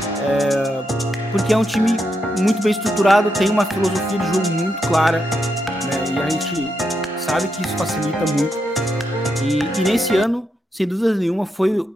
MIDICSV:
0, 0, Header, 1, 5, 480
1, 0, Start_track
1, 0, Key_signature, -4, "major"
1, 0, Tempo, 491803
1, 17, Time_signature, 4, 2, 24, 8
1, 9995, End_track
2, 0, Start_track
2, 0, Title_t, "String machine"
2, 0, Program_c, 0, 50
2, 16, Note_on_c, 0, 89, 80
2, 17, Note_on_c, 0, 77, 80
2, 7696, Note_on_c, 0, 72, 81
2, 7697, Note_on_c, 0, 84, 79
2, 7707, Note_off_c, 0, 77, 0
2, 7707, Note_off_c, 0, 89, 0
2, 9995, Note_off_c, 0, 72, 0
2, 9995, Note_off_c, 0, 84, 0
2, 9995, End_track
3, 0, Start_track
3, 0, Title_t, "Soft synth lead"
3, 0, Program_c, 1, 80
3, 8176, Note_on_c, 1, 70, 84
3, 8262, Note_off_c, 1, 70, 0
3, 8311, Note_on_c, 1, 70, 74
3, 8378, Note_off_c, 1, 70, 0
3, 8417, Note_on_c, 1, 70, 84
3, 8503, Note_off_c, 1, 70, 0
3, 8550, Note_on_c, 1, 70, 75
3, 8618, Note_off_c, 1, 70, 0
3, 8897, Note_on_c, 1, 70, 91
3, 9035, Note_off_c, 1, 70, 0
3, 9995, End_track
4, 0, Start_track
4, 0, Title_t, "Grand piano"
4, 0, Program_c, 2, 0
4, 17, Note_on_c, 2, 56, 76
4, 17, Note_on_c, 2, 63, 69
4, 17, Note_on_c, 2, 68, 68
4, 17, Note_on_c, 2, 72, 69
4, 17, Note_on_c, 2, 79, 84
4, 170, Note_off_c, 2, 56, 0
4, 170, Note_off_c, 2, 63, 0
4, 170, Note_off_c, 2, 68, 0
4, 170, Note_off_c, 2, 72, 0
4, 170, Note_off_c, 2, 79, 0
4, 256, Note_on_c, 2, 79, 82
4, 257, Note_on_c, 2, 56, 74
4, 257, Note_on_c, 2, 63, 68
4, 257, Note_on_c, 2, 68, 68
4, 257, Note_on_c, 2, 72, 68
4, 484, Note_off_c, 2, 56, 0
4, 484, Note_off_c, 2, 63, 0
4, 484, Note_off_c, 2, 68, 0
4, 484, Note_off_c, 2, 72, 0
4, 484, Note_off_c, 2, 79, 0
4, 870, Note_on_c, 2, 61, 69
4, 870, Note_on_c, 2, 68, 70
4, 870, Note_on_c, 2, 70, 69
4, 871, Note_on_c, 2, 46, 74
4, 871, Note_on_c, 2, 77, 83
4, 1318, Note_off_c, 2, 46, 0
4, 1318, Note_off_c, 2, 61, 0
4, 1318, Note_off_c, 2, 68, 0
4, 1318, Note_off_c, 2, 70, 0
4, 1318, Note_off_c, 2, 77, 0
4, 1351, Note_on_c, 2, 46, 80
4, 1351, Note_on_c, 2, 61, 72
4, 1351, Note_on_c, 2, 68, 73
4, 1351, Note_on_c, 2, 70, 74
4, 1351, Note_on_c, 2, 77, 84
4, 1480, Note_off_c, 2, 46, 0
4, 1480, Note_off_c, 2, 61, 0
4, 1480, Note_off_c, 2, 68, 0
4, 1480, Note_off_c, 2, 70, 0
4, 1480, Note_off_c, 2, 77, 0
4, 1697, Note_on_c, 2, 54, 82
4, 1697, Note_on_c, 2, 61, 74
4, 1697, Note_on_c, 2, 66, 73
4, 1697, Note_on_c, 2, 70, 76
4, 1697, Note_on_c, 2, 80, 89
4, 1850, Note_off_c, 2, 54, 0
4, 1850, Note_off_c, 2, 61, 0
4, 1850, Note_off_c, 2, 66, 0
4, 1850, Note_off_c, 2, 70, 0
4, 1850, Note_off_c, 2, 80, 0
4, 1936, Note_on_c, 2, 70, 70
4, 1937, Note_on_c, 2, 54, 76
4, 1937, Note_on_c, 2, 61, 69
4, 1937, Note_on_c, 2, 66, 71
4, 1937, Note_on_c, 2, 77, 83
4, 2089, Note_off_c, 2, 61, 0
4, 2089, Note_off_c, 2, 66, 0
4, 2089, Note_off_c, 2, 70, 0
4, 2089, Note_off_c, 2, 77, 0
4, 2090, Note_off_c, 2, 54, 0
4, 2176, Note_on_c, 2, 61, 69
4, 2176, Note_on_c, 2, 70, 69
4, 2177, Note_on_c, 2, 54, 74
4, 2177, Note_on_c, 2, 66, 70
4, 2177, Note_on_c, 2, 77, 83
4, 2404, Note_off_c, 2, 54, 0
4, 2404, Note_off_c, 2, 61, 0
4, 2404, Note_off_c, 2, 66, 0
4, 2404, Note_off_c, 2, 70, 0
4, 2404, Note_off_c, 2, 77, 0
4, 2791, Note_on_c, 2, 53, 77
4, 2791, Note_on_c, 2, 60, 73
4, 2791, Note_on_c, 2, 65, 71
4, 2791, Note_on_c, 2, 68, 70
4, 2791, Note_on_c, 2, 75, 82
4, 3239, Note_off_c, 2, 53, 0
4, 3239, Note_off_c, 2, 60, 0
4, 3239, Note_off_c, 2, 65, 0
4, 3239, Note_off_c, 2, 68, 0
4, 3239, Note_off_c, 2, 75, 0
4, 3271, Note_on_c, 2, 53, 82
4, 3271, Note_on_c, 2, 60, 74
4, 3271, Note_on_c, 2, 65, 73
4, 3271, Note_on_c, 2, 68, 73
4, 3271, Note_on_c, 2, 75, 88
4, 3400, Note_off_c, 2, 53, 0
4, 3400, Note_off_c, 2, 60, 0
4, 3400, Note_off_c, 2, 65, 0
4, 3400, Note_off_c, 2, 68, 0
4, 3400, Note_off_c, 2, 75, 0
4, 3615, Note_on_c, 2, 60, 73
4, 3615, Note_on_c, 2, 79, 94
4, 3616, Note_on_c, 2, 44, 82
4, 3616, Note_on_c, 2, 65, 75
4, 3616, Note_on_c, 2, 68, 74
4, 3769, Note_off_c, 2, 44, 0
4, 3769, Note_off_c, 2, 60, 0
4, 3769, Note_off_c, 2, 65, 0
4, 3769, Note_off_c, 2, 68, 0
4, 3769, Note_off_c, 2, 79, 0
4, 3855, Note_on_c, 2, 56, 78
4, 3855, Note_on_c, 2, 63, 70
4, 3855, Note_on_c, 2, 68, 70
4, 3855, Note_on_c, 2, 72, 71
4, 3855, Note_on_c, 2, 79, 86
4, 4009, Note_off_c, 2, 56, 0
4, 4009, Note_off_c, 2, 63, 0
4, 4009, Note_off_c, 2, 68, 0
4, 4009, Note_off_c, 2, 72, 0
4, 4009, Note_off_c, 2, 79, 0
4, 4096, Note_on_c, 2, 56, 76
4, 4096, Note_on_c, 2, 63, 70
4, 4096, Note_on_c, 2, 68, 71
4, 4096, Note_on_c, 2, 72, 69
4, 4096, Note_on_c, 2, 79, 85
4, 4323, Note_off_c, 2, 63, 0
4, 4323, Note_off_c, 2, 72, 0
4, 4324, Note_off_c, 2, 56, 0
4, 4324, Note_off_c, 2, 68, 0
4, 4324, Note_off_c, 2, 79, 0
4, 4710, Note_on_c, 2, 61, 69
4, 4711, Note_on_c, 2, 46, 75
4, 4711, Note_on_c, 2, 68, 71
4, 4711, Note_on_c, 2, 70, 70
4, 4711, Note_on_c, 2, 77, 85
4, 5158, Note_off_c, 2, 46, 0
4, 5158, Note_off_c, 2, 61, 0
4, 5158, Note_off_c, 2, 70, 0
4, 5158, Note_off_c, 2, 77, 0
4, 5159, Note_off_c, 2, 68, 0
4, 5191, Note_on_c, 2, 46, 78
4, 5191, Note_on_c, 2, 61, 75
4, 5191, Note_on_c, 2, 70, 74
4, 5191, Note_on_c, 2, 77, 88
4, 5192, Note_on_c, 2, 68, 74
4, 5320, Note_off_c, 2, 46, 0
4, 5320, Note_off_c, 2, 61, 0
4, 5320, Note_off_c, 2, 68, 0
4, 5320, Note_off_c, 2, 70, 0
4, 5320, Note_off_c, 2, 77, 0
4, 5536, Note_on_c, 2, 54, 82
4, 5537, Note_on_c, 2, 61, 75
4, 5537, Note_on_c, 2, 66, 77
4, 5537, Note_on_c, 2, 70, 76
4, 5537, Note_on_c, 2, 80, 91
4, 5689, Note_off_c, 2, 54, 0
4, 5689, Note_off_c, 2, 61, 0
4, 5689, Note_off_c, 2, 66, 0
4, 5689, Note_off_c, 2, 70, 0
4, 5689, Note_off_c, 2, 80, 0
4, 5776, Note_on_c, 2, 54, 76
4, 5776, Note_on_c, 2, 61, 73
4, 5776, Note_on_c, 2, 66, 68
4, 5777, Note_on_c, 2, 70, 71
4, 5777, Note_on_c, 2, 77, 86
4, 5929, Note_off_c, 2, 54, 0
4, 5929, Note_off_c, 2, 61, 0
4, 5929, Note_off_c, 2, 66, 0
4, 5929, Note_off_c, 2, 70, 0
4, 5929, Note_off_c, 2, 77, 0
4, 6016, Note_on_c, 2, 54, 77
4, 6016, Note_on_c, 2, 61, 70
4, 6016, Note_on_c, 2, 66, 70
4, 6016, Note_on_c, 2, 70, 72
4, 6017, Note_on_c, 2, 77, 84
4, 6244, Note_off_c, 2, 54, 0
4, 6244, Note_off_c, 2, 61, 0
4, 6244, Note_off_c, 2, 66, 0
4, 6244, Note_off_c, 2, 70, 0
4, 6244, Note_off_c, 2, 77, 0
4, 6631, Note_on_c, 2, 53, 77
4, 6631, Note_on_c, 2, 60, 70
4, 6631, Note_on_c, 2, 65, 72
4, 6631, Note_on_c, 2, 68, 70
4, 6631, Note_on_c, 2, 75, 88
4, 7078, Note_off_c, 2, 53, 0
4, 7078, Note_off_c, 2, 60, 0
4, 7078, Note_off_c, 2, 68, 0
4, 7079, Note_off_c, 2, 65, 0
4, 7079, Note_off_c, 2, 75, 0
4, 7110, Note_on_c, 2, 53, 81
4, 7110, Note_on_c, 2, 60, 73
4, 7110, Note_on_c, 2, 65, 73
4, 7110, Note_on_c, 2, 68, 72
4, 7110, Note_on_c, 2, 75, 88
4, 7240, Note_off_c, 2, 53, 0
4, 7240, Note_off_c, 2, 60, 0
4, 7240, Note_off_c, 2, 65, 0
4, 7240, Note_off_c, 2, 68, 0
4, 7240, Note_off_c, 2, 75, 0
4, 7457, Note_on_c, 2, 44, 83
4, 7457, Note_on_c, 2, 60, 76
4, 7457, Note_on_c, 2, 65, 74
4, 7457, Note_on_c, 2, 68, 75
4, 7457, Note_on_c, 2, 79, 90
4, 7609, Note_off_c, 2, 60, 0
4, 7609, Note_off_c, 2, 65, 0
4, 7609, Note_off_c, 2, 68, 0
4, 7609, Note_off_c, 2, 79, 0
4, 7610, Note_off_c, 2, 44, 0
4, 7696, Note_on_c, 2, 72, 69
4, 7697, Note_on_c, 2, 56, 76
4, 7697, Note_on_c, 2, 63, 71
4, 7697, Note_on_c, 2, 68, 69
4, 7697, Note_on_c, 2, 79, 84
4, 7849, Note_off_c, 2, 56, 0
4, 7849, Note_off_c, 2, 63, 0
4, 7849, Note_off_c, 2, 68, 0
4, 7849, Note_off_c, 2, 72, 0
4, 7849, Note_off_c, 2, 79, 0
4, 7936, Note_on_c, 2, 56, 76
4, 7936, Note_on_c, 2, 68, 69
4, 7937, Note_on_c, 2, 63, 71
4, 7937, Note_on_c, 2, 72, 69
4, 7937, Note_on_c, 2, 79, 83
4, 8164, Note_off_c, 2, 56, 0
4, 8164, Note_off_c, 2, 63, 0
4, 8164, Note_off_c, 2, 68, 0
4, 8164, Note_off_c, 2, 72, 0
4, 8164, Note_off_c, 2, 79, 0
4, 8551, Note_on_c, 2, 46, 79
4, 8551, Note_on_c, 2, 61, 72
4, 8551, Note_on_c, 2, 68, 72
4, 8551, Note_on_c, 2, 70, 70
4, 8551, Note_on_c, 2, 77, 88
4, 8999, Note_off_c, 2, 46, 0
4, 8999, Note_off_c, 2, 61, 0
4, 8999, Note_off_c, 2, 68, 0
4, 8999, Note_off_c, 2, 70, 0
4, 8999, Note_off_c, 2, 77, 0
4, 9030, Note_on_c, 2, 68, 74
4, 9030, Note_on_c, 2, 70, 73
4, 9031, Note_on_c, 2, 46, 82
4, 9031, Note_on_c, 2, 61, 76
4, 9031, Note_on_c, 2, 77, 87
4, 9160, Note_off_c, 2, 46, 0
4, 9160, Note_off_c, 2, 61, 0
4, 9160, Note_off_c, 2, 68, 0
4, 9160, Note_off_c, 2, 70, 0
4, 9160, Note_off_c, 2, 77, 0
4, 9376, Note_on_c, 2, 54, 83
4, 9376, Note_on_c, 2, 80, 93
4, 9377, Note_on_c, 2, 61, 77
4, 9377, Note_on_c, 2, 66, 76
4, 9377, Note_on_c, 2, 70, 76
4, 9529, Note_off_c, 2, 54, 0
4, 9529, Note_off_c, 2, 61, 0
4, 9529, Note_off_c, 2, 66, 0
4, 9529, Note_off_c, 2, 70, 0
4, 9529, Note_off_c, 2, 80, 0
4, 9616, Note_on_c, 2, 54, 76
4, 9616, Note_on_c, 2, 61, 71
4, 9616, Note_on_c, 2, 66, 72
4, 9616, Note_on_c, 2, 70, 70
4, 9616, Note_on_c, 2, 77, 85
4, 9769, Note_off_c, 2, 54, 0
4, 9769, Note_off_c, 2, 61, 0
4, 9769, Note_off_c, 2, 66, 0
4, 9769, Note_off_c, 2, 70, 0
4, 9769, Note_off_c, 2, 77, 0
4, 9857, Note_on_c, 2, 54, 77
4, 9857, Note_on_c, 2, 61, 72
4, 9857, Note_on_c, 2, 66, 69
4, 9857, Note_on_c, 2, 70, 69
4, 9857, Note_on_c, 2, 77, 85
4, 9995, Note_off_c, 2, 54, 0
4, 9995, Note_off_c, 2, 61, 0
4, 9995, Note_off_c, 2, 66, 0
4, 9995, Note_off_c, 2, 70, 0
4, 9995, Note_off_c, 2, 77, 0
4, 9995, End_track
5, 0, Start_track
5, 0, Title_t, "Drums"
5, 16, Note_on_c, 9, 69, 46
5, 114, Note_off_c, 9, 69, 0
5, 151, Note_on_c, 9, 69, 29
5, 248, Note_off_c, 9, 69, 0
5, 257, Note_on_c, 9, 42, 60
5, 354, Note_off_c, 9, 42, 0
5, 391, Note_on_c, 9, 69, 57
5, 488, Note_off_c, 9, 69, 0
5, 496, Note_on_c, 9, 42, 75
5, 496, Note_on_c, 9, 69, 49
5, 593, Note_off_c, 9, 69, 0
5, 594, Note_off_c, 9, 42, 0
5, 630, Note_on_c, 9, 69, 29
5, 631, Note_on_c, 9, 38, 42
5, 728, Note_off_c, 9, 69, 0
5, 729, Note_off_c, 9, 38, 0
5, 737, Note_on_c, 9, 42, 60
5, 834, Note_off_c, 9, 42, 0
5, 870, Note_on_c, 9, 69, 59
5, 871, Note_on_c, 9, 38, 35
5, 968, Note_off_c, 9, 38, 0
5, 968, Note_off_c, 9, 69, 0
5, 976, Note_on_c, 9, 69, 50
5, 977, Note_on_c, 9, 42, 76
5, 1074, Note_off_c, 9, 42, 0
5, 1074, Note_off_c, 9, 69, 0
5, 1111, Note_on_c, 9, 26, 56
5, 1111, Note_on_c, 9, 69, 30
5, 1208, Note_off_c, 9, 26, 0
5, 1208, Note_off_c, 9, 69, 0
5, 1216, Note_on_c, 9, 42, 59
5, 1314, Note_off_c, 9, 42, 0
5, 1351, Note_on_c, 9, 38, 38
5, 1351, Note_on_c, 9, 69, 59
5, 1448, Note_off_c, 9, 38, 0
5, 1448, Note_off_c, 9, 69, 0
5, 1456, Note_on_c, 9, 42, 76
5, 1457, Note_on_c, 9, 69, 49
5, 1554, Note_off_c, 9, 42, 0
5, 1554, Note_off_c, 9, 69, 0
5, 1591, Note_on_c, 9, 69, 29
5, 1689, Note_off_c, 9, 69, 0
5, 1697, Note_on_c, 9, 26, 68
5, 1795, Note_off_c, 9, 26, 0
5, 1832, Note_on_c, 9, 69, 58
5, 1929, Note_off_c, 9, 69, 0
5, 1936, Note_on_c, 9, 46, 72
5, 1937, Note_on_c, 9, 69, 47
5, 2033, Note_off_c, 9, 46, 0
5, 2035, Note_off_c, 9, 69, 0
5, 2072, Note_on_c, 9, 69, 28
5, 2169, Note_off_c, 9, 69, 0
5, 2176, Note_on_c, 9, 42, 61
5, 2273, Note_off_c, 9, 42, 0
5, 2311, Note_on_c, 9, 69, 55
5, 2409, Note_off_c, 9, 69, 0
5, 2416, Note_on_c, 9, 42, 75
5, 2417, Note_on_c, 9, 69, 48
5, 2514, Note_off_c, 9, 42, 0
5, 2515, Note_off_c, 9, 69, 0
5, 2551, Note_on_c, 9, 69, 29
5, 2649, Note_off_c, 9, 69, 0
5, 2656, Note_on_c, 9, 42, 59
5, 2754, Note_off_c, 9, 42, 0
5, 2790, Note_on_c, 9, 42, 38
5, 2791, Note_on_c, 9, 69, 56
5, 2888, Note_off_c, 9, 42, 0
5, 2889, Note_off_c, 9, 69, 0
5, 2896, Note_on_c, 9, 42, 79
5, 2897, Note_on_c, 9, 69, 49
5, 2994, Note_off_c, 9, 42, 0
5, 2995, Note_off_c, 9, 69, 0
5, 3031, Note_on_c, 9, 38, 51
5, 3032, Note_on_c, 9, 26, 56
5, 3032, Note_on_c, 9, 69, 29
5, 3128, Note_off_c, 9, 38, 0
5, 3129, Note_off_c, 9, 26, 0
5, 3129, Note_off_c, 9, 69, 0
5, 3136, Note_on_c, 9, 42, 69
5, 3234, Note_off_c, 9, 42, 0
5, 3271, Note_on_c, 9, 69, 57
5, 3369, Note_off_c, 9, 69, 0
5, 3377, Note_on_c, 9, 69, 47
5, 3475, Note_off_c, 9, 69, 0
5, 3510, Note_on_c, 9, 42, 71
5, 3512, Note_on_c, 9, 69, 28
5, 3608, Note_off_c, 9, 42, 0
5, 3609, Note_off_c, 9, 69, 0
5, 3617, Note_on_c, 9, 26, 70
5, 3714, Note_off_c, 9, 26, 0
5, 3751, Note_on_c, 9, 69, 59
5, 3849, Note_off_c, 9, 69, 0
5, 3856, Note_on_c, 9, 42, 80
5, 3857, Note_on_c, 9, 69, 46
5, 3953, Note_off_c, 9, 42, 0
5, 3955, Note_off_c, 9, 69, 0
5, 3991, Note_on_c, 9, 69, 29
5, 4089, Note_off_c, 9, 69, 0
5, 4231, Note_on_c, 9, 69, 58
5, 4329, Note_off_c, 9, 69, 0
5, 4336, Note_on_c, 9, 42, 77
5, 4337, Note_on_c, 9, 69, 47
5, 4434, Note_off_c, 9, 42, 0
5, 4435, Note_off_c, 9, 69, 0
5, 4471, Note_on_c, 9, 38, 43
5, 4472, Note_on_c, 9, 69, 28
5, 4568, Note_off_c, 9, 38, 0
5, 4570, Note_off_c, 9, 69, 0
5, 4577, Note_on_c, 9, 42, 61
5, 4674, Note_off_c, 9, 42, 0
5, 4711, Note_on_c, 9, 38, 36
5, 4712, Note_on_c, 9, 69, 57
5, 4809, Note_off_c, 9, 38, 0
5, 4809, Note_off_c, 9, 69, 0
5, 4816, Note_on_c, 9, 42, 78
5, 4817, Note_on_c, 9, 69, 47
5, 4914, Note_off_c, 9, 42, 0
5, 4915, Note_off_c, 9, 69, 0
5, 4951, Note_on_c, 9, 26, 60
5, 4952, Note_on_c, 9, 69, 28
5, 5049, Note_off_c, 9, 26, 0
5, 5049, Note_off_c, 9, 69, 0
5, 5056, Note_on_c, 9, 42, 60
5, 5153, Note_off_c, 9, 42, 0
5, 5191, Note_on_c, 9, 38, 38
5, 5191, Note_on_c, 9, 69, 58
5, 5288, Note_off_c, 9, 38, 0
5, 5289, Note_off_c, 9, 69, 0
5, 5296, Note_on_c, 9, 42, 79
5, 5298, Note_on_c, 9, 69, 49
5, 5394, Note_off_c, 9, 42, 0
5, 5395, Note_off_c, 9, 69, 0
5, 5432, Note_on_c, 9, 69, 27
5, 5529, Note_off_c, 9, 69, 0
5, 5537, Note_on_c, 9, 26, 72
5, 5635, Note_off_c, 9, 26, 0
5, 5671, Note_on_c, 9, 69, 57
5, 5769, Note_off_c, 9, 69, 0
5, 5776, Note_on_c, 9, 46, 73
5, 5777, Note_on_c, 9, 69, 47
5, 5874, Note_off_c, 9, 46, 0
5, 5875, Note_off_c, 9, 69, 0
5, 5911, Note_on_c, 9, 69, 29
5, 6009, Note_off_c, 9, 69, 0
5, 6016, Note_on_c, 9, 42, 62
5, 6113, Note_off_c, 9, 42, 0
5, 6151, Note_on_c, 9, 69, 56
5, 6248, Note_off_c, 9, 69, 0
5, 6255, Note_on_c, 9, 42, 77
5, 6257, Note_on_c, 9, 69, 48
5, 6353, Note_off_c, 9, 42, 0
5, 6354, Note_off_c, 9, 69, 0
5, 6392, Note_on_c, 9, 69, 29
5, 6489, Note_off_c, 9, 69, 0
5, 6496, Note_on_c, 9, 42, 60
5, 6593, Note_off_c, 9, 42, 0
5, 6632, Note_on_c, 9, 69, 58
5, 6729, Note_off_c, 9, 69, 0
5, 6735, Note_on_c, 9, 42, 79
5, 6737, Note_on_c, 9, 69, 48
5, 6833, Note_off_c, 9, 42, 0
5, 6835, Note_off_c, 9, 69, 0
5, 6870, Note_on_c, 9, 38, 52
5, 6871, Note_on_c, 9, 26, 62
5, 6871, Note_on_c, 9, 69, 28
5, 6967, Note_off_c, 9, 38, 0
5, 6968, Note_off_c, 9, 26, 0
5, 6969, Note_off_c, 9, 69, 0
5, 6976, Note_on_c, 9, 38, 41
5, 6976, Note_on_c, 9, 42, 59
5, 7073, Note_off_c, 9, 38, 0
5, 7073, Note_off_c, 9, 42, 0
5, 7110, Note_on_c, 9, 38, 44
5, 7111, Note_on_c, 9, 69, 59
5, 7208, Note_off_c, 9, 38, 0
5, 7209, Note_off_c, 9, 69, 0
5, 7216, Note_on_c, 9, 42, 78
5, 7217, Note_on_c, 9, 69, 49
5, 7314, Note_off_c, 9, 42, 0
5, 7314, Note_off_c, 9, 69, 0
5, 7351, Note_on_c, 9, 69, 28
5, 7449, Note_off_c, 9, 69, 0
5, 7457, Note_on_c, 9, 26, 75
5, 7554, Note_off_c, 9, 26, 0
5, 7591, Note_on_c, 9, 69, 58
5, 7689, Note_off_c, 9, 69, 0
5, 7696, Note_on_c, 9, 42, 80
5, 7697, Note_on_c, 9, 69, 51
5, 7794, Note_off_c, 9, 42, 0
5, 7794, Note_off_c, 9, 69, 0
5, 7831, Note_on_c, 9, 69, 31
5, 7929, Note_off_c, 9, 69, 0
5, 7937, Note_on_c, 9, 42, 63
5, 8034, Note_off_c, 9, 42, 0
5, 8072, Note_on_c, 9, 69, 59
5, 8169, Note_off_c, 9, 69, 0
5, 8176, Note_on_c, 9, 42, 76
5, 8177, Note_on_c, 9, 69, 50
5, 8274, Note_off_c, 9, 42, 0
5, 8275, Note_off_c, 9, 69, 0
5, 8311, Note_on_c, 9, 38, 44
5, 8312, Note_on_c, 9, 69, 29
5, 8409, Note_off_c, 9, 38, 0
5, 8409, Note_off_c, 9, 69, 0
5, 8416, Note_on_c, 9, 42, 61
5, 8514, Note_off_c, 9, 42, 0
5, 8551, Note_on_c, 9, 38, 37
5, 8551, Note_on_c, 9, 69, 60
5, 8649, Note_off_c, 9, 38, 0
5, 8649, Note_off_c, 9, 69, 0
5, 8656, Note_on_c, 9, 42, 81
5, 8657, Note_on_c, 9, 69, 51
5, 8754, Note_off_c, 9, 42, 0
5, 8755, Note_off_c, 9, 69, 0
5, 8791, Note_on_c, 9, 26, 63
5, 8791, Note_on_c, 9, 69, 29
5, 8889, Note_off_c, 9, 26, 0
5, 8889, Note_off_c, 9, 69, 0
5, 8896, Note_on_c, 9, 42, 61
5, 8994, Note_off_c, 9, 42, 0
5, 9031, Note_on_c, 9, 38, 39
5, 9031, Note_on_c, 9, 69, 61
5, 9129, Note_off_c, 9, 38, 0
5, 9129, Note_off_c, 9, 69, 0
5, 9137, Note_on_c, 9, 42, 80
5, 9137, Note_on_c, 9, 69, 50
5, 9234, Note_off_c, 9, 69, 0
5, 9235, Note_off_c, 9, 42, 0
5, 9271, Note_on_c, 9, 69, 29
5, 9369, Note_off_c, 9, 69, 0
5, 9376, Note_on_c, 9, 26, 75
5, 9474, Note_off_c, 9, 26, 0
5, 9511, Note_on_c, 9, 69, 61
5, 9609, Note_off_c, 9, 69, 0
5, 9616, Note_on_c, 9, 46, 72
5, 9617, Note_on_c, 9, 69, 50
5, 9714, Note_off_c, 9, 46, 0
5, 9715, Note_off_c, 9, 69, 0
5, 9751, Note_on_c, 9, 69, 31
5, 9849, Note_off_c, 9, 69, 0
5, 9857, Note_on_c, 9, 42, 63
5, 9954, Note_off_c, 9, 42, 0
5, 9995, End_track
0, 0, End_of_file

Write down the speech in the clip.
é, porque é um time muito bem estruturado, tem uma filosofia de jogo muito clara, né? E a gente sabe que isso facilita muito. E, e nesse ano, sem dúvida nenhuma, foi,